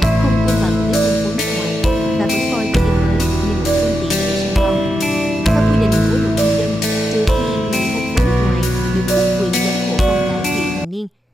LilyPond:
<<
  \new Staff \with { instrumentName = "Felt piano" } { \time 6/8 \key a \dorian \tempo 4. = 44 e''4 d''4 c''4 | b'4 d''4 d''4 | e''4 d''4 c''4 | b'4 d''4 d''4 | }
  \new Staff \with { instrumentName = "Pedal steel guitar" } { \time 6/8 \key a \dorian <a e' c''>2. | <e d' g'>2. | <a e' c''>2. | <b fis' d''>2. | }
  \new Staff \with { instrumentName = "Clean electric guitar" } { \clef bass \time 6/8 \key a \dorian a,8 e8 e8 a8 e'8 c'8 | e,8 b,8 e8 g8 e'8 d'8 | a,8 e8 e8 a8 e'8 c'8 | b,8 fis8 fis8 b8 fis'8 d'8 | }
  \new Staff \with { instrumentName = "Fingered electric bass" } { \clef bass \time 6/8 \key a \dorian a,,2. | e,,2. | a,,2. | b,,2. | }
  \new DrumStaff \with { instrumentName = "Drums" } \drummode { \time 6/8 <hh bd>8 hh8 hh8 hh8 <hh bd>8 hh8 | <hh bd>8 hh8 hh8 hh8 <hh bd>8 hh8 | <hh bd>8 hh8 hh8 hh8 <hh bd>8 hh8 | <hh bd>8 hh8 hh8 hh8 <hh bd>8 hh8 | }
>>